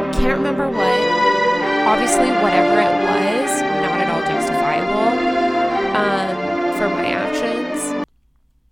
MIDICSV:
0, 0, Header, 1, 6, 480
1, 0, Start_track
1, 0, Key_signature, -3, "minor"
1, 0, Tempo, 884956
1, 413, Time_signature, 6, 3, 24, 8
1, 1367, Tempo, 916031
1, 2807, Tempo, 955414
1, 3287, Tempo, 998336
1, 4160, End_track
2, 0, Start_track
2, 0, Title_t, "Violin section"
2, 0, Program_c, 0, 48
2, 415, Note_on_c, 0, 83, 90
2, 868, Note_off_c, 0, 83, 0
2, 901, Note_on_c, 0, 79, 81
2, 1132, Note_off_c, 0, 79, 0
2, 1134, Note_on_c, 0, 77, 94
2, 1613, Note_off_c, 0, 77, 0
2, 1628, Note_on_c, 0, 80, 76
2, 1850, Note_on_c, 0, 79, 73
2, 1858, Note_off_c, 0, 80, 0
2, 2315, Note_off_c, 0, 79, 0
2, 2328, Note_on_c, 0, 77, 80
2, 2566, Note_off_c, 0, 77, 0
2, 2573, Note_on_c, 0, 77, 85
2, 3042, Note_off_c, 0, 77, 0
2, 3052, Note_on_c, 0, 79, 65
2, 3288, Note_on_c, 0, 77, 68
2, 3291, Note_off_c, 0, 79, 0
2, 3753, Note_off_c, 0, 77, 0
2, 3759, Note_on_c, 0, 75, 62
2, 3999, Note_off_c, 0, 75, 0
2, 4015, Note_on_c, 0, 74, 62
2, 4160, Note_off_c, 0, 74, 0
2, 4160, End_track
3, 0, Start_track
3, 0, Title_t, "Violin section"
3, 0, Program_c, 1, 48
3, 411, Note_on_c, 1, 83, 94
3, 866, Note_off_c, 1, 83, 0
3, 891, Note_on_c, 1, 79, 80
3, 1127, Note_off_c, 1, 79, 0
3, 1131, Note_on_c, 1, 77, 80
3, 1606, Note_on_c, 1, 80, 74
3, 1611, Note_off_c, 1, 77, 0
3, 1843, Note_off_c, 1, 80, 0
3, 1846, Note_on_c, 1, 79, 70
3, 2313, Note_off_c, 1, 79, 0
3, 2323, Note_on_c, 1, 77, 72
3, 2553, Note_off_c, 1, 77, 0
3, 2559, Note_on_c, 1, 77, 85
3, 3035, Note_off_c, 1, 77, 0
3, 3046, Note_on_c, 1, 79, 66
3, 3288, Note_off_c, 1, 79, 0
3, 3288, Note_on_c, 1, 77, 70
3, 3753, Note_off_c, 1, 77, 0
3, 3766, Note_on_c, 1, 75, 60
3, 4002, Note_on_c, 1, 74, 60
3, 4007, Note_off_c, 1, 75, 0
3, 4160, Note_off_c, 1, 74, 0
3, 4160, End_track
4, 0, Start_track
4, 0, Title_t, "Cello section"
4, 0, Program_c, 2, 48
4, 419, Note_on_c, 2, 71, 101
4, 870, Note_off_c, 2, 71, 0
4, 889, Note_on_c, 2, 67, 91
4, 1126, Note_off_c, 2, 67, 0
4, 1128, Note_on_c, 2, 65, 99
4, 1610, Note_off_c, 2, 65, 0
4, 1612, Note_on_c, 2, 68, 88
4, 1846, Note_off_c, 2, 68, 0
4, 1851, Note_on_c, 2, 67, 82
4, 2325, Note_off_c, 2, 67, 0
4, 2330, Note_on_c, 2, 65, 85
4, 2560, Note_off_c, 2, 65, 0
4, 2566, Note_on_c, 2, 65, 90
4, 3038, Note_off_c, 2, 65, 0
4, 3051, Note_on_c, 2, 67, 74
4, 3288, Note_on_c, 2, 65, 88
4, 3290, Note_off_c, 2, 67, 0
4, 3753, Note_off_c, 2, 65, 0
4, 3767, Note_on_c, 2, 63, 68
4, 4003, Note_off_c, 2, 63, 0
4, 4010, Note_on_c, 2, 62, 67
4, 4160, Note_off_c, 2, 62, 0
4, 4160, End_track
5, 0, Start_track
5, 0, Title_t, "Viola section"
5, 0, Program_c, 3, 48
5, 0, Note_on_c, 3, 55, 78
5, 0, Note_on_c, 3, 60, 80
5, 402, Note_off_c, 3, 55, 0
5, 403, Note_off_c, 3, 60, 0
5, 419, Note_on_c, 3, 50, 71
5, 422, Note_on_c, 3, 62, 77
5, 527, Note_off_c, 3, 50, 0
5, 548, Note_on_c, 3, 53, 66
5, 659, Note_off_c, 3, 53, 0
5, 662, Note_on_c, 3, 55, 58
5, 776, Note_off_c, 3, 55, 0
5, 783, Note_on_c, 3, 53, 60
5, 895, Note_off_c, 3, 53, 0
5, 899, Note_on_c, 3, 50, 63
5, 1012, Note_off_c, 3, 50, 0
5, 1012, Note_on_c, 3, 53, 64
5, 1128, Note_off_c, 3, 53, 0
5, 1137, Note_on_c, 3, 55, 67
5, 1251, Note_off_c, 3, 55, 0
5, 1251, Note_on_c, 3, 53, 62
5, 1371, Note_off_c, 3, 53, 0
5, 1381, Note_on_c, 3, 50, 64
5, 1495, Note_off_c, 3, 50, 0
5, 1497, Note_on_c, 3, 53, 66
5, 1613, Note_off_c, 3, 53, 0
5, 1621, Note_on_c, 3, 55, 63
5, 1735, Note_off_c, 3, 55, 0
5, 1735, Note_on_c, 3, 53, 61
5, 1852, Note_off_c, 3, 53, 0
5, 1856, Note_on_c, 3, 48, 67
5, 1963, Note_off_c, 3, 48, 0
5, 1979, Note_on_c, 3, 51, 62
5, 2092, Note_off_c, 3, 51, 0
5, 2099, Note_on_c, 3, 55, 62
5, 2211, Note_off_c, 3, 55, 0
5, 2215, Note_on_c, 3, 51, 55
5, 2329, Note_off_c, 3, 51, 0
5, 2331, Note_on_c, 3, 48, 61
5, 2448, Note_off_c, 3, 48, 0
5, 2454, Note_on_c, 3, 51, 58
5, 2548, Note_off_c, 3, 62, 0
5, 2569, Note_off_c, 3, 51, 0
5, 2578, Note_on_c, 3, 55, 63
5, 2581, Note_on_c, 3, 60, 71
5, 2693, Note_off_c, 3, 55, 0
5, 2696, Note_on_c, 3, 51, 57
5, 2813, Note_off_c, 3, 51, 0
5, 2822, Note_on_c, 3, 48, 52
5, 2934, Note_off_c, 3, 48, 0
5, 2937, Note_on_c, 3, 51, 60
5, 3052, Note_off_c, 3, 51, 0
5, 3067, Note_on_c, 3, 55, 54
5, 3174, Note_on_c, 3, 51, 53
5, 3178, Note_off_c, 3, 55, 0
5, 3291, Note_off_c, 3, 51, 0
5, 3296, Note_off_c, 3, 60, 0
5, 3297, Note_on_c, 3, 50, 63
5, 3300, Note_on_c, 3, 62, 65
5, 3401, Note_off_c, 3, 50, 0
5, 3416, Note_on_c, 3, 53, 53
5, 3528, Note_off_c, 3, 53, 0
5, 3535, Note_on_c, 3, 56, 50
5, 3648, Note_off_c, 3, 56, 0
5, 3653, Note_on_c, 3, 53, 47
5, 3768, Note_off_c, 3, 53, 0
5, 3778, Note_on_c, 3, 50, 53
5, 3892, Note_off_c, 3, 50, 0
5, 3894, Note_on_c, 3, 53, 46
5, 3998, Note_off_c, 3, 62, 0
5, 4011, Note_off_c, 3, 53, 0
5, 4012, Note_on_c, 3, 50, 52
5, 4013, Note_on_c, 3, 59, 55
5, 4122, Note_off_c, 3, 50, 0
5, 4136, Note_on_c, 3, 53, 46
5, 4160, Note_off_c, 3, 53, 0
5, 4160, Note_off_c, 3, 59, 0
5, 4160, End_track
6, 0, Start_track
6, 0, Title_t, "Double bass section"
6, 0, Program_c, 4, 48
6, 0, Note_on_c, 4, 39, 73
6, 392, Note_off_c, 4, 39, 0
6, 421, Note_on_c, 4, 38, 78
6, 1010, Note_off_c, 4, 38, 0
6, 1130, Note_on_c, 4, 38, 77
6, 1731, Note_off_c, 4, 38, 0
6, 1858, Note_on_c, 4, 39, 79
6, 2449, Note_off_c, 4, 39, 0
6, 2572, Note_on_c, 4, 39, 75
6, 3171, Note_off_c, 4, 39, 0
6, 3289, Note_on_c, 4, 41, 65
6, 3885, Note_off_c, 4, 41, 0
6, 4008, Note_on_c, 4, 43, 56
6, 4160, Note_off_c, 4, 43, 0
6, 4160, End_track
0, 0, End_of_file